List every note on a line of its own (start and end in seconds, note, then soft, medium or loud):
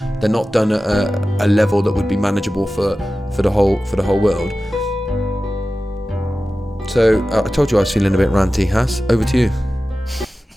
0.00 0.88 A2 medium
0.00 0.87 C3 medium
0.00 0.88 C4 soft
0.00 0.55 E4 soft
0.57 0.91 E4 soft
0.90 1.95 G2 medium
0.90 1.92 G2 medium
0.90 9.19 D3 medium
0.90 1.96 B3 medium
0.90 2.66 F4 medium
0.90 1.27 G4 soft
1.27 1.59 G4 soft
1.59 3.66 B4 medium
1.95 2.96 D2 medium
1.95 2.99 G2 medium
1.95 5.03 B3 soft
2.66 3.33 F4 soft
2.99 4.00 B1 medium
2.99 4.02 G2 medium
3.34 5.02 F4 soft
3.67 4.02 A4 medium
4.03 5.04 A1 medium
4.03 5.03 G2 medium
4.03 4.37 G4 medium
4.38 4.72 A4 medium
4.72 5.41 B4 medium
5.08 6.07 G1 medium
5.08 6.09 G2 medium
5.08 7.11 B3 medium
5.43 6.79 G4 soft
6.09 7.09 F1 medium
6.09 7.11 G2 medium
6.79 7.48 G4 soft
7.12 8.13 A1 medium
7.12 8.15 G2 medium
7.12 9.15 B3 soft
7.48 7.80 G4 soft
7.80 8.14 D5 medium
8.14 9.16 B1 medium
8.14 9.15 G2 medium
8.14 10.20 A#4 medium
8.88 9.16 F4 soft
9.19 10.19 C2 medium
9.19 10.22 C3 medium
9.19 10.25 A#3 soft
9.90 10.25 C4 soft
10.20 10.25 G4 medium